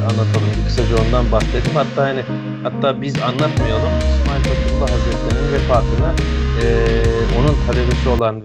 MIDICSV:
0, 0, Header, 1, 9, 480
1, 0, Start_track
1, 0, Key_signature, -3, "minor"
1, 0, Tempo, 869565
1, 50, Time_signature, 4, 2, 24, 8
1, 4520, End_track
2, 0, Start_track
2, 0, Title_t, "Synth texture"
2, 0, Program_c, 0, 99
2, 0, Note_on_c, 0, 72, 80
2, 1012, Note_off_c, 0, 72, 0
2, 1969, Note_on_c, 0, 84, 76
2, 4520, Note_off_c, 0, 84, 0
2, 4520, End_track
3, 0, Start_track
3, 0, Title_t, "Clean electric guitar"
3, 0, Program_c, 1, 27
3, 1985, Note_on_c, 1, 75, 96
3, 2332, Note_off_c, 1, 75, 0
3, 2332, Note_on_c, 1, 73, 96
3, 2458, Note_off_c, 1, 73, 0
3, 2460, Note_on_c, 1, 72, 97
3, 2913, Note_off_c, 1, 72, 0
3, 2935, Note_on_c, 1, 70, 102
3, 3413, Note_off_c, 1, 70, 0
3, 3415, Note_on_c, 1, 68, 89
3, 3636, Note_off_c, 1, 68, 0
3, 3653, Note_on_c, 1, 67, 77
3, 4109, Note_off_c, 1, 67, 0
3, 4520, End_track
4, 0, Start_track
4, 0, Title_t, "String machine"
4, 0, Program_c, 2, 50
4, 0, Note_on_c, 2, 56, 76
4, 0, Note_on_c, 2, 60, 70
4, 0, Note_on_c, 2, 70, 73
4, 0, Note_on_c, 2, 75, 83
4, 987, Note_off_c, 2, 56, 0
4, 989, Note_off_c, 2, 70, 0
4, 990, Note_off_c, 2, 60, 0
4, 990, Note_off_c, 2, 75, 0
4, 1964, Note_on_c, 2, 58, 76
4, 1965, Note_on_c, 2, 75, 88
4, 1967, Note_on_c, 2, 70, 72
4, 1968, Note_on_c, 2, 63, 71
4, 4520, Note_off_c, 2, 58, 0
4, 4520, Note_off_c, 2, 63, 0
4, 4520, Note_off_c, 2, 70, 0
4, 4520, Note_off_c, 2, 75, 0
4, 4520, End_track
5, 0, Start_track
5, 0, Title_t, "Nylon-string guitar"
5, 0, Program_c, 3, 24
5, 183, Note_on_c, 3, 58, 66
5, 410, Note_off_c, 3, 58, 0
5, 424, Note_on_c, 3, 70, 73
5, 520, Note_off_c, 3, 70, 0
5, 532, Note_on_c, 3, 63, 85
5, 658, Note_off_c, 3, 63, 0
5, 769, Note_on_c, 3, 58, 94
5, 896, Note_off_c, 3, 58, 0
5, 1969, Note_on_c, 3, 58, 79
5, 2199, Note_off_c, 3, 58, 0
5, 2207, Note_on_c, 3, 70, 76
5, 2329, Note_off_c, 3, 70, 0
5, 2342, Note_on_c, 3, 72, 75
5, 2438, Note_off_c, 3, 72, 0
5, 2448, Note_on_c, 3, 58, 85
5, 2576, Note_off_c, 3, 58, 0
5, 2930, Note_on_c, 3, 58, 83
5, 3159, Note_off_c, 3, 58, 0
5, 3171, Note_on_c, 3, 70, 72
5, 3290, Note_off_c, 3, 70, 0
5, 3303, Note_on_c, 3, 72, 77
5, 3399, Note_off_c, 3, 72, 0
5, 3409, Note_on_c, 3, 58, 82
5, 3536, Note_off_c, 3, 58, 0
5, 3891, Note_on_c, 3, 58, 84
5, 4120, Note_off_c, 3, 58, 0
5, 4132, Note_on_c, 3, 70, 71
5, 4251, Note_off_c, 3, 70, 0
5, 4265, Note_on_c, 3, 72, 79
5, 4360, Note_off_c, 3, 72, 0
5, 4371, Note_on_c, 3, 58, 87
5, 4497, Note_off_c, 3, 58, 0
5, 4520, End_track
6, 0, Start_track
6, 0, Title_t, "Reed electric piano"
6, 0, Program_c, 4, 4
6, 906, Note_on_c, 4, 48, 95
6, 912, Note_on_c, 4, 56, 83
6, 921, Note_on_c, 4, 58, 102
6, 1226, Note_off_c, 4, 48, 0
6, 1228, Note_off_c, 4, 56, 0
6, 1233, Note_off_c, 4, 58, 0
6, 1254, Note_on_c, 4, 48, 73
6, 1259, Note_on_c, 4, 56, 73
6, 1266, Note_on_c, 4, 63, 86
6, 1466, Note_off_c, 4, 48, 0
6, 1469, Note_off_c, 4, 56, 0
6, 1472, Note_off_c, 4, 63, 0
6, 1496, Note_on_c, 4, 48, 73
6, 1502, Note_on_c, 4, 56, 69
6, 1509, Note_on_c, 4, 58, 86
6, 1834, Note_off_c, 4, 48, 0
6, 1837, Note_off_c, 4, 56, 0
6, 1841, Note_off_c, 4, 58, 0
6, 1867, Note_on_c, 4, 48, 91
6, 1872, Note_on_c, 4, 58, 80
6, 1878, Note_on_c, 4, 63, 102
6, 1961, Note_off_c, 4, 48, 0
6, 1967, Note_on_c, 4, 48, 100
6, 1974, Note_off_c, 4, 58, 0
6, 1980, Note_on_c, 4, 58, 91
6, 1987, Note_off_c, 4, 63, 0
6, 1993, Note_on_c, 4, 63, 112
6, 2689, Note_off_c, 4, 48, 0
6, 2695, Note_off_c, 4, 58, 0
6, 2701, Note_off_c, 4, 63, 0
6, 2825, Note_on_c, 4, 48, 89
6, 2832, Note_on_c, 4, 58, 86
6, 2837, Note_on_c, 4, 63, 107
6, 3032, Note_off_c, 4, 48, 0
6, 3036, Note_off_c, 4, 58, 0
6, 3038, Note_off_c, 4, 63, 0
6, 3062, Note_on_c, 4, 48, 88
6, 3069, Note_on_c, 4, 58, 80
6, 3075, Note_on_c, 4, 63, 90
6, 3271, Note_off_c, 4, 48, 0
6, 3274, Note_off_c, 4, 58, 0
6, 3277, Note_off_c, 4, 63, 0
6, 3299, Note_on_c, 4, 48, 99
6, 3306, Note_on_c, 4, 58, 85
6, 3313, Note_on_c, 4, 63, 113
6, 3510, Note_off_c, 4, 48, 0
6, 3513, Note_off_c, 4, 58, 0
6, 3517, Note_off_c, 4, 63, 0
6, 4520, End_track
7, 0, Start_track
7, 0, Title_t, "Detuned saw bass"
7, 0, Program_c, 5, 39
7, 0, Note_on_c, 5, 44, 101
7, 272, Note_off_c, 5, 44, 0
7, 295, Note_on_c, 5, 32, 91
7, 410, Note_off_c, 5, 32, 0
7, 427, Note_on_c, 5, 32, 103
7, 751, Note_off_c, 5, 32, 0
7, 772, Note_on_c, 5, 32, 94
7, 888, Note_off_c, 5, 32, 0
7, 2214, Note_on_c, 5, 36, 93
7, 2329, Note_off_c, 5, 36, 0
7, 2345, Note_on_c, 5, 36, 104
7, 2670, Note_off_c, 5, 36, 0
7, 2690, Note_on_c, 5, 36, 95
7, 2807, Note_off_c, 5, 36, 0
7, 3066, Note_on_c, 5, 36, 94
7, 3158, Note_off_c, 5, 36, 0
7, 3171, Note_on_c, 5, 36, 94
7, 3630, Note_off_c, 5, 36, 0
7, 3653, Note_on_c, 5, 31, 100
7, 4111, Note_off_c, 5, 31, 0
7, 4130, Note_on_c, 5, 36, 87
7, 4247, Note_off_c, 5, 36, 0
7, 4267, Note_on_c, 5, 36, 110
7, 4520, Note_off_c, 5, 36, 0
7, 4520, End_track
8, 0, Start_track
8, 0, Title_t, "Sub drop"
8, 0, Program_c, 6, 103
8, 1969, Note_on_c, 6, 60, 73
8, 3889, Note_off_c, 6, 60, 0
8, 4520, End_track
9, 0, Start_track
9, 0, Title_t, "Drums"
9, 52, Note_on_c, 9, 51, 59
9, 107, Note_off_c, 9, 51, 0
9, 187, Note_on_c, 9, 51, 70
9, 193, Note_on_c, 9, 38, 100
9, 242, Note_off_c, 9, 51, 0
9, 248, Note_off_c, 9, 38, 0
9, 294, Note_on_c, 9, 51, 36
9, 349, Note_off_c, 9, 51, 0
9, 428, Note_on_c, 9, 51, 64
9, 483, Note_off_c, 9, 51, 0
9, 535, Note_on_c, 9, 51, 78
9, 541, Note_on_c, 9, 38, 108
9, 590, Note_off_c, 9, 51, 0
9, 596, Note_off_c, 9, 38, 0
9, 775, Note_on_c, 9, 51, 81
9, 780, Note_on_c, 9, 38, 112
9, 830, Note_off_c, 9, 51, 0
9, 835, Note_off_c, 9, 38, 0
9, 910, Note_on_c, 9, 51, 76
9, 915, Note_on_c, 9, 38, 96
9, 965, Note_off_c, 9, 51, 0
9, 970, Note_off_c, 9, 38, 0
9, 1739, Note_on_c, 9, 38, 57
9, 1794, Note_off_c, 9, 38, 0
9, 1872, Note_on_c, 9, 38, 66
9, 1927, Note_off_c, 9, 38, 0
9, 1970, Note_on_c, 9, 36, 104
9, 1971, Note_on_c, 9, 51, 83
9, 2026, Note_off_c, 9, 36, 0
9, 2026, Note_off_c, 9, 51, 0
9, 2212, Note_on_c, 9, 51, 67
9, 2268, Note_off_c, 9, 51, 0
9, 2350, Note_on_c, 9, 38, 52
9, 2405, Note_off_c, 9, 38, 0
9, 2451, Note_on_c, 9, 51, 80
9, 2456, Note_on_c, 9, 38, 114
9, 2506, Note_off_c, 9, 51, 0
9, 2512, Note_off_c, 9, 38, 0
9, 2584, Note_on_c, 9, 51, 44
9, 2640, Note_off_c, 9, 51, 0
9, 2690, Note_on_c, 9, 51, 74
9, 2745, Note_off_c, 9, 51, 0
9, 2826, Note_on_c, 9, 51, 44
9, 2881, Note_off_c, 9, 51, 0
9, 2928, Note_on_c, 9, 36, 109
9, 2928, Note_on_c, 9, 51, 89
9, 2983, Note_off_c, 9, 51, 0
9, 2984, Note_off_c, 9, 36, 0
9, 3069, Note_on_c, 9, 38, 39
9, 3125, Note_off_c, 9, 38, 0
9, 3169, Note_on_c, 9, 36, 94
9, 3170, Note_on_c, 9, 51, 69
9, 3224, Note_off_c, 9, 36, 0
9, 3226, Note_off_c, 9, 51, 0
9, 3302, Note_on_c, 9, 36, 97
9, 3358, Note_off_c, 9, 36, 0
9, 3409, Note_on_c, 9, 51, 93
9, 3414, Note_on_c, 9, 38, 111
9, 3464, Note_off_c, 9, 51, 0
9, 3469, Note_off_c, 9, 38, 0
9, 3649, Note_on_c, 9, 51, 64
9, 3704, Note_off_c, 9, 51, 0
9, 3788, Note_on_c, 9, 38, 55
9, 3844, Note_off_c, 9, 38, 0
9, 3888, Note_on_c, 9, 51, 85
9, 3889, Note_on_c, 9, 36, 108
9, 3943, Note_off_c, 9, 51, 0
9, 3944, Note_off_c, 9, 36, 0
9, 4027, Note_on_c, 9, 38, 47
9, 4082, Note_off_c, 9, 38, 0
9, 4127, Note_on_c, 9, 51, 65
9, 4128, Note_on_c, 9, 36, 89
9, 4182, Note_off_c, 9, 51, 0
9, 4183, Note_off_c, 9, 36, 0
9, 4266, Note_on_c, 9, 38, 62
9, 4321, Note_off_c, 9, 38, 0
9, 4366, Note_on_c, 9, 51, 83
9, 4371, Note_on_c, 9, 38, 118
9, 4421, Note_off_c, 9, 51, 0
9, 4427, Note_off_c, 9, 38, 0
9, 4520, End_track
0, 0, End_of_file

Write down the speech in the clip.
anlatalım. Bir kısaca ondan bahsedelim. Hatta yani hatta biz anlatmayalım. İsmail Fakurullah Hazretlerinin vefatını e, onun talebesi olan